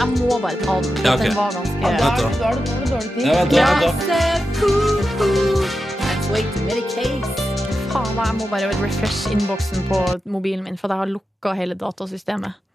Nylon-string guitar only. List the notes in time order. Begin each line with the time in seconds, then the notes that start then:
Already playing: A#4
0.31 A4
0.98 G4
1.65 F4
2.32 D5
5.03 A#4
5.36 C5
6.38 A4
6.72 A#4
7.05 C5
7.38 D5